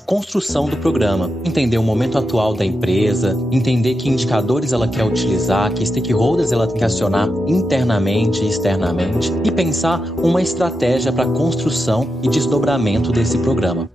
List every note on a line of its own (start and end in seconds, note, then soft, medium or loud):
0.49 0.84 E2 soft
0.85 1.90 B3 soft
0.85 1.90 E4 soft
0.85 1.90 G4 soft
1.94 2.61 B3 soft
1.94 2.61 E4 soft
1.94 2.62 G4 soft
2.65 2.99 B2 soft
3.00 4.01 B3 soft
3.00 4.02 E4 soft
3.00 4.02 G4 soft
4.06 4.72 B3 soft
4.06 4.72 E4 soft
4.06 4.73 G4 soft
4.76 5.09 B1 soft
5.11 6.09 B3 soft
5.11 6.09 D#4 soft
5.11 6.09 A4 soft
6.12 6.75 B3 soft
6.12 6.76 D#4 soft
6.12 6.76 A4 soft
6.81 7.12 F#2 soft
7.13 8.11 B3 soft
7.13 8.10 D#4 soft
7.13 8.11 A4 soft
8.15 8.77 B3 soft
8.15 8.78 D#4 soft
8.15 8.77 A4 soft
8.80 9.13 E2 soft
9.15 10.13 B3 soft
9.15 10.13 E4 soft
9.15 10.14 G4 soft
10.18 10.84 B3 soft
10.18 10.83 E4 soft
10.18 10.84 G4 soft
10.86 11.21 B2 soft
11.21 12.21 B3 soft
11.21 12.21 E4 soft
11.21 12.21 G4 soft
12.26 12.90 B3 soft
12.26 12.90 E4 soft
12.26 12.91 G4 soft
12.94 13.28 E2 soft
13.30 13.88 B3 soft
13.30 13.88 E4 soft
13.30 13.88 G4 soft